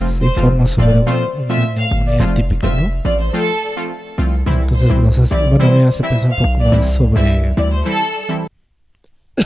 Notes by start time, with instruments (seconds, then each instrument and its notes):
Already playing: 808-style bass F1, synth stab C4 F4
0.21 violin section C5
0.36 808-style bass F1, synth stab F3 A3 C4 F4
0.78 808-style bass E1, synth stab F3 A3 C4 F4, violin section D5
1.06 synth stab F3 A3 C4 F4, violin section C5
1.49 synth stab F3 A3 C4 F4, violin section E5
1.78 violin section F5
1.91 808-style bass G1
2.07 violin section D5
2.20 808-style bass F1, synth stab F3 A3 C4 F4
2.63 808-style bass F1, synth stab F3 A3 C4 F4, violin section E5
3.05 808-style bass A1, synth stab F3 A3 C4 F4, violin section D5
3.20 violin section C5
3.33 synth stab F3 A3 C4 F4, violin section A4
3.76 synth stab F3 A3 C4 F4
4.18 808-style bass C2, synth stab F3 A3 C4 F4
4.46 808-style bass C2, synth stab E3 G3 C4 E4
4.75 violin section C5
4.89 808-style bass C2, synth stab E3 G3 C4 E4
5.31 808-style bass B1, synth stab E3 G3 C4 E4, violin section D5
5.59 synth stab E3 G3 C4 E4, violin section C5
6.02 synth stab E3 G3 C4 E4, violin section E5
6.31 violin section F5
6.44 808-style bass B1
6.60 violin section D5
6.72 808-style bass C2, synth stab E3 G3 C4 E4
7.15 808-style bass C2, synth stab E3 G3 C4 E4, violin section E5
7.57 808-style bass D2, synth stab E3 G3 C4 E4, violin section D5
7.73 violin section C5
7.85 synth stab E3 G3 C4 E4, violin section A4
8.29 synth stab E3 G3 C4 E4